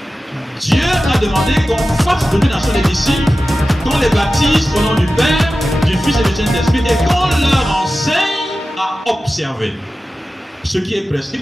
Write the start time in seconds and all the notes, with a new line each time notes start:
0.72 D#3 D#4, kick, closed hi-hat
0.82 D#1 C#3 D#3, closed hi-hat
0.93 D#1 C#3 D#3, open hi-hat
1.04 D#1 C#4, closed hi-hat
1.14 D#3, kick, clap, closed hi-hat
1.22 F#1 D#3 A#4, closed hi-hat
1.36 F#1 C#3 D#4 A#5, open hi-hat
1.46 F#1, closed hi-hat
1.57 D#3, kick, closed hi-hat
1.68 D#1, closed hi-hat
1.78 D#1 D#3, open hi-hat
1.89 D#1 D#3, closed hi-hat
1.99 D#3, kick, clap, closed hi-hat
2.10 D#1 F#3, closed hi-hat
2.21 D#1 C#3, open hi-hat
2.31 D#1 D#3, closed hi-hat
2.42 D#3 C#4, kick, closed hi-hat
2.53 A#1 C#3 D#3, closed hi-hat
2.63 A#1 C#3 D#3, open hi-hat
2.74 A#1 A#3, closed hi-hat
2.85 D#3, kick, clap, closed hi-hat
2.95 D#1 D#3, closed hi-hat
3.06 D#1 C#3 C#4, open hi-hat
3.16 D#1, closed hi-hat
3.27 D#3, kick, closed hi-hat
3.38 C#2, closed hi-hat
3.48 C#2 D#3, open hi-hat
3.59 C#2 D#3, closed hi-hat
3.70 D#3, kick, clap, closed hi-hat
3.80 D#1 F#3, closed hi-hat
3.91 D#1 C#3, open hi-hat
4.02 D#1 D#3, closed hi-hat
4.12 D#3 D#4 A#4, kick, closed hi-hat
4.23 D#1 C#3 D#3, closed hi-hat
4.33 D#1 C#3 D#3, open hi-hat
4.44 D#1 C#4, closed hi-hat
4.55 D#3, kick, clap, closed hi-hat
4.65 F#1 D#3, closed hi-hat
4.76 F#1 C#3 D#4, open hi-hat
4.87 F#1, closed hi-hat
4.97 D#3, kick, closed hi-hat
5.08 D#1, closed hi-hat
5.19 D#1 D#3, open hi-hat
5.29 D#1 D#3, closed hi-hat
5.40 D#3, kick, clap, closed hi-hat
5.50 D#1 F#3, closed hi-hat
5.61 D#1 C#3, open hi-hat
5.72 D#1 D#3, closed hi-hat
5.82 D#3 D#4, kick, closed hi-hat
5.93 A#1 C#3 D#3, closed hi-hat
6.04 A#1 C#3 D#3, open hi-hat
6.14 A#1 A#3, closed hi-hat
6.25 D#3, kick, clap, closed hi-hat
6.36 D#1 D#3, closed hi-hat
6.46 D#1 C#3 A#3, open hi-hat
6.57 D#1, closed hi-hat
6.67 D#3, kick, closed hi-hat
6.78 C#2, closed hi-hat
6.89 C#2 D#3, open hi-hat
6.99 C#2 E3, closed hi-hat
7.10 D#3, kick, clap, closed hi-hat
7.21 D#2 C#3, closed hi-hat
7.31 D#2 D#3, open hi-hat
7.42 D#2 D#3, closed hi-hat
7.53 D#1 D#3 A#3 D#4, kick, crash
7.59 A#4
7.65 A#5